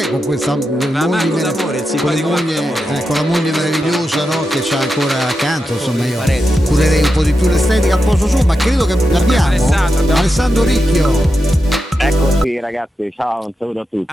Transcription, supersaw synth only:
\new Staff \with { instrumentName = "Supersaw synth" } { \time 4/4 \key b \minor \tempo 4 = 154 <a d' fis' b' cis''>8. <a d' fis' b' cis''>4 <a d' fis' b' cis''>16 r8 <a d' fis' b' cis''>8. <a d' fis' b' cis''>16 <a d' fis' b' cis''>8 | <a d' fis' b' cis''>8. <a d' fis' b' cis''>4 <a d' fis' b' cis''>16 r8 <a d' fis' b' cis''>8. <a d' fis' b' cis''>16 <a d' fis' b' cis''>8 | <g d' e' b' d''>8. <g d' e' b' d''>4 <g d' e' b' d''>16 r8 <g d' e' b' d''>8. <g d' e' b' d''>16 <g d' e' b' d''>8 | <g d' e' b' d''>8. <g d' e' b' d''>4 <g d' e' b' d''>16 r8 <g d' e' b' d''>8. <g d' e' b' d''>16 <g d' e' b' d''>8 |
<a d' fis' b' cis''>8. <a d' fis' b' cis''>4 <a d' fis' b' cis''>16 r8 <a d' fis' b' cis''>8. <a d' fis' b' cis''>16 <a d' fis' b' cis''>8 | <a d' fis' b' cis''>8. <a d' fis' b' cis''>4 <a d' fis' b' cis''>16 r8 <a d' fis' b' cis''>8. <a d' fis' b' cis''>16 <a d' fis' b' cis''>8 | <g d' e' b' d''>8. <g d' e' b' d''>4 <g d' e' b' d''>16 r8 <g d' e' b' d''>8. <g d' e' b' d''>16 <g d' e' b' d''>8 | <g d' e' b' d''>8. <g d' e' b' d''>4 <g d' e' b' d''>16 r8. <g d' e' b' e''>4~ <g d' e' b' e''>16 | }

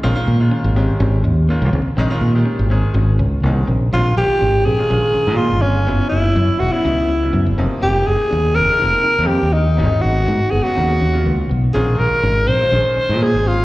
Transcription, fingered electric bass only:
\new Staff \with { instrumentName = "Fingered electric bass" } { \clef bass \time 4/4 \key f \minor \tempo 4 = 123 bes,,16 r16 bes,8 r16 aes,,8 r16 aes,,8 ees,8 r16 des,16 des,16 r16 | bes,,16 r16 bes,8 r16 aes,,8 r16 aes,,8 des,8 c,8 bes,,8 | bes,,8 bes,,16 r16 aes,,8 bes,,16 r16 bes,,16 r8 bes,8 g,,8. | ges,,16 r16 ges,,8 ges,16 r16 fes,,16 r16 des,4 ges,16 ges,,16 f,,16 r16 |
f,,8 f,,16 r16 ees,8 f,,16 r16 f,,16 r8 f,8 ees,8. | aes,,16 r16 aes,,8 aes,16 r16 ges,,16 r16 ees,8 ees,8 des,8 ces,8 | bes,,8 bes,,16 r16 aes,,8 bes,,16 r16 bes,,16 r8 bes,8 aes,,8. | }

